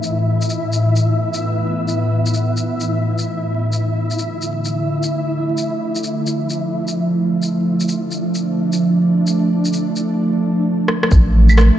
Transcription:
0.00 3.73 A2 medium
0.00 3.73 E3 medium
0.00 0.70 C4 medium
0.00 10.19 E4 medium
0.00 10.19 E5 medium
0.00 shaker soft
0.42 shaker medium
0.50 shaker medium
0.57 4.49 B3 medium
0.73 shaker medium
0.96 shaker medium
1.34 shaker medium
1.88 shaker soft
2.26 shaker soft
2.34 shaker soft
2.57 shaker soft
2.80 shaker soft
3.18 shaker soft
3.73 11.11 D3 medium
3.73 shaker soft
3.87 11.78 A3 medium
4.11 shaker soft
4.17 7.40 E4 medium
4.17 shaker soft
4.42 shaker soft
4.65 shaker soft
5.03 shaker soft
5.13 11.11 F3 medium
5.57 shaker soft
5.95 shaker soft
6.04 shaker soft
6.27 shaker soft
6.50 shaker soft
6.88 shaker soft
7.27 11.78 D4 medium
7.42 shaker soft
7.80 shaker soft
7.88 shaker soft
8.11 shaker soft
8.35 shaker soft
8.73 shaker soft
9.27 shaker soft
9.65 shaker soft
9.73 shaker medium
9.96 shaker medium
10.88 cross-stick medium
11.03 cross-stick medium
11.11 11.71 A1 loud
11.11 kick loud
11.11 shaker medium
11.22 11.78 E4 medium
11.49 claves medium
11.49 shaker medium
11.58 cross-stick loud
11.58 shaker medium

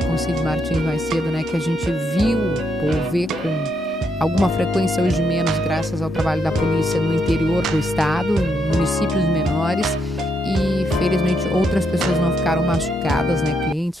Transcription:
0.00 1.12 B1 loud
0.00 2.13 A#3 medium
0.00 2.14 B3 soft
0.00 2.15 C#4 medium
0.00 2.17 D#4 medium
0.00 0.79 C#5 medium
0.00 kick medium
0.00 closed hi-hat medium
0.06 0.10 F4 medium
0.12 2.21 F#4 medium
0.37 closed hi-hat soft
0.74 1.48 A#4 medium
0.74 kick medium
0.74 closed hi-hat soft
1.10 1.84 C#2 medium
1.10 cross-stick medium
1.10 closed hi-hat medium
1.47 1.85 A#4 medium
1.47 closed hi-hat soft
1.83 2.16 G#1 medium
1.83 2.18 C#5 medium
1.83 kick medium
1.83 closed hi-hat soft
2.16 4.32 G3 medium
2.16 4.33 B3 medium
2.16 kick medium
2.16 closed hi-hat medium
2.20 3.67 A1 medium
2.20 4.34 C#4 medium
2.20 4.35 E4 soft
2.20 2.58 B4 medium
2.26 4.37 F#4 medium
2.56 2.92 C#5 medium
2.56 closed hi-hat soft
2.88 2.93 A#4 medium
2.92 3.04 B4 medium
2.92 3.04 D#5 medium
2.92 kick medium
2.92 closed hi-hat soft
3.29 4.04 D#5 medium
3.29 4.03 E5 medium
3.29 cross-stick loud
3.29 closed hi-hat medium
3.66 3.99 G1 medium
3.66 closed hi-hat soft
4.01 4.34 G1 medium
4.01 4.40 E5 medium
4.01 kick medium
4.01 closed hi-hat soft
4.34 6.50 G#3 medium
4.34 6.51 C4 medium
4.34 kick loud
4.34 closed hi-hat medium
4.39 5.11 G#1 loud
4.39 6.52 D#4 medium
4.39 6.53 F4 medium
4.39 5.07 F5 loud
4.43 4.47 G#4 medium
4.49 6.58 A#4 medium
4.74 closed hi-hat soft
5.08 5.43 C2 medium
5.08 5.12 D5 medium
5.08 kick medium
5.08 closed hi-hat soft
5.14 5.81 D#5 medium
5.47 6.16 G#1 medium
5.47 clap loud
5.47 closed hi-hat medium
5.83 closed hi-hat soft
6.16 6.21 B4 medium
6.16 kick medium
6.20 6.52 G1 medium
6.20 6.57 C5 medium
6.20 closed hi-hat soft
6.51 8.69 C3 medium
6.51 8.67 G#3 medium
6.55 7.25 G#1 loud
6.55 8.70 D#4 medium
6.55 8.71 F#4 medium
6.55 7.29 A#4 medium
6.55 kick loud
6.55 closed hi-hat medium
6.60 8.72 A#4 medium
6.91 closed hi-hat soft
7.28 7.61 A#1 medium
7.28 8.37 A#4 medium
7.28 kick medium
7.28 closed hi-hat soft
7.64 8.34 G#1 medium
7.64 clap loud
7.64 closed hi-hat medium
8.01 closed hi-hat medium
8.37 8.70 C2 loud
8.37 9.06 C#5 medium
8.37 kick medium
8.37 closed hi-hat soft
8.70 10.86 G#3 medium
8.70 10.87 C#4 medium
8.70 kick loud
8.70 closed hi-hat medium
8.74 9.47 C#2 loud
8.74 10.88 D#4 medium
8.74 8.82 E4 soft
8.79 10.93 F4 medium
8.79 10.91 G#4 medium
9.10 9.45 D#5 medium
9.10 closed hi-hat soft
9.46 9.80 F2 medium
9.46 9.80 F5 medium
9.46 kick medium
9.46 closed hi-hat soft
9.82 10.52 C#2 medium
9.82 9.92 D#5 medium
9.82 clap loud
9.82 closed hi-hat medium
10.19 10.53 F5 loud
10.19 closed hi-hat medium
10.55 10.89 C#2 loud
10.55 10.89 C5 medium
10.55 kick medium
10.55 closed hi-hat soft
10.91 11.61 D2 loud
10.91 11.97 G#3 medium
10.91 12.01 D4 medium
10.91 12.01 E4 medium
10.91 12.01 F4 medium
10.91 11.65 D5 medium
10.91 kick loud
10.91 closed hi-hat medium
10.95 12.03 C5 medium
11.28 closed hi-hat soft
11.64 11.98 E2 medium
11.64 12.02 C5 medium
11.64 kick medium
11.64 closed hi-hat soft
11.99 12.74 C#2 loud
11.99 13.09 G#3 medium
11.99 13.10 B3 medium
11.99 13.08 D#4 medium
11.99 13.11 F4 medium
11.99 12.71 D#5 medium
11.99 clap loud
11.99 closed hi-hat medium
12.03 13.11 A#4 medium
12.37 closed hi-hat soft
12.73 13.07 B1 medium
12.73 13.11 F5 loud
12.73 kick medium
12.73 closed hi-hat soft
13.05 13.72 A#3 medium
13.05 13.72 C4 medium
13.09 13.72 C2 loud
13.09 13.72 D#4 medium
13.09 13.72 G4 medium
13.09 13.72 G5 loud
13.09 kick loud
13.09 closed hi-hat medium
13.14 13.72 A#4 medium
13.46 closed hi-hat soft

